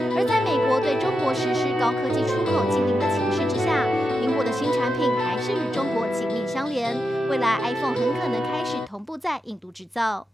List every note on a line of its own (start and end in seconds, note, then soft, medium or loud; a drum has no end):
0.00 0.27 B2 medium
0.00 0.30 B2 medium
0.00 0.28 B3 medium
0.00 0.30 B3 medium
0.00 0.28 D#4 medium
0.00 0.29 F#4 medium
0.10 0.28 B4 medium
0.10 0.16 B5 loud
0.10 tambourine medium
0.24 0.99 A2 medium
0.24 1.38 A2 medium
0.24 1.36 C4 medium
0.24 1.37 E4 medium
0.24 tambourine medium
0.28 1.38 E4 medium
0.28 0.45 A4 loud
0.28 0.44 A5 loud
0.45 0.65 B4 loud
0.45 0.65 B5 loud
0.63 0.81 A4 loud
0.63 0.84 A5 loud
0.81 1.00 G4 medium
0.81 1.01 G5 loud
0.81 tambourine medium
1.00 1.39 C3 medium
1.00 1.37 F#4 medium
1.00 1.06 G5 loud
1.00 tambourine medium
1.05 1.37 F#5 loud
1.19 tambourine medium
1.34 2.12 B2 medium
1.34 2.48 B2 medium
1.34 2.42 B3 medium
1.34 2.47 D#4 medium
1.34 1.54 D#4 medium
1.34 2.47 F#4 medium
1.34 2.11 F#4 loud
1.34 tambourine medium
1.39 2.11 F#5 loud
1.55 1.62 D#4 medium
1.73 2.09 D#4 medium
1.91 tambourine medium
2.09 2.47 A2 medium
2.09 2.46 A2 medium
2.09 2.27 D#4 medium
2.09 2.47 F#4 medium
2.09 2.27 D#5 loud
2.09 tambourine medium
2.27 2.35 C5 medium
2.27 2.48 C6 loud
2.27 tambourine medium
2.43 3.57 G2 medium
2.43 3.21 G2 medium
2.43 3.55 B3 medium
2.43 3.56 D4 medium
2.43 2.64 E4 medium
2.43 3.56 G4 medium
2.43 3.02 B4 medium
2.43 2.77 B5 loud
2.43 tambourine medium
2.65 2.84 D4 medium
2.82 3.02 B3 medium
3.00 3.19 E4 medium
3.00 3.18 A4 medium
3.00 3.19 A5 loud
3.00 tambourine medium
3.17 3.54 B2 medium
3.17 3.57 B2 medium
3.17 3.54 D4 medium
3.17 3.39 G4 medium
3.17 3.37 G5 loud
3.17 tambourine medium
3.37 3.55 E4 medium
3.37 3.45 E5 loud
3.37 tambourine soft
3.52 4.62 A2 medium
3.52 4.66 A2 medium
3.52 4.65 A3 medium
3.52 4.65 C4 medium
3.52 4.65 E4 medium
3.52 3.75 F#4 medium
3.52 4.29 F#4 loud
3.52 tambourine medium
3.58 4.28 F#5 loud
3.73 3.93 E4 medium
3.92 4.12 D4 medium
4.09 4.27 C4 medium
4.09 tambourine medium
4.27 4.63 C4 medium
4.27 4.47 E4 medium
4.27 4.47 E5 loud
4.27 tambourine medium
4.46 4.64 C5 medium
4.46 4.65 C6 loud
4.46 tambourine medium
4.61 5.76 B2 medium
4.61 5.77 B2 medium
4.61 5.71 B3 medium
4.61 5.34 B3 medium
4.61 5.75 D#4 medium
4.61 4.82 B4 loud
4.61 tambourine medium
4.65 4.85 B5 loud
4.82 5.00 C5 medium
4.82 4.99 C6 loud
5.00 5.18 B4 medium
5.00 5.21 B5 loud
5.19 5.36 A4 medium
5.19 5.36 A5 loud
5.19 tambourine medium
5.36 5.76 B3 medium
5.36 5.54 F#4 medium
5.36 5.54 F#5 loud
5.36 tambourine medium
5.54 5.76 D#4 medium
5.54 5.72 D#5 medium
5.54 tambourine medium
5.72 6.87 E3 medium
5.72 6.67 E3 medium
5.72 6.67 G3 medium
5.72 6.86 B3 soft
5.72 7.21 E4 soft
5.72 6.67 E4 medium
5.72 6.64 E5 medium
5.72 5.77 F#5 medium
5.72 tambourine medium
6.30 tambourine medium
6.48 tambourine soft
6.66 tambourine soft
6.84 7.97 C3 soft
6.84 7.91 C3 medium
6.84 7.98 E4 medium
6.84 7.60 G4 medium
6.84 7.54 G5 medium
6.84 tambourine medium
7.22 7.59 C4 soft
7.22 7.59 E4 soft
7.57 7.98 C4 soft
7.57 7.98 E4 soft
7.57 7.96 A4 medium
7.57 7.94 A5 medium
7.57 tambourine medium
7.77 tambourine soft
7.94 8.88 B2 medium
7.94 8.88 D#4 medium
7.94 8.13 B4 medium
7.94 8.88 B5 medium
7.94 tambourine medium
8.14 8.85 F#4 medium
8.32 8.67 B3 soft
8.32 8.68 D#4 soft
8.32 8.68 F#4 medium
8.69 8.88 B3 soft
8.69 8.88 D#4 soft
8.69 8.88 F#4 medium
8.69 tambourine soft